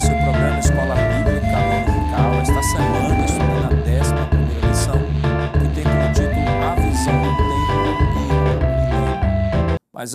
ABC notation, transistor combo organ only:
X:1
M:4/4
L:1/8
Q:1/4=196
K:Gmix
V:1 name="Transistor combo organ"
z2 [FAf] z3 [FAd] z | z2 [GBd] z3 [GBd] z | z2 [GBd] z3 [GBd] z | z2 [FAd] z3 [FAd] z |
z2 [FAd] z3 [FAd] z | z2 [GBd] z3 [GBd] z | z2 [GBd] z3 [GBd] z | z2 [EGc] z3 [EGc] z |]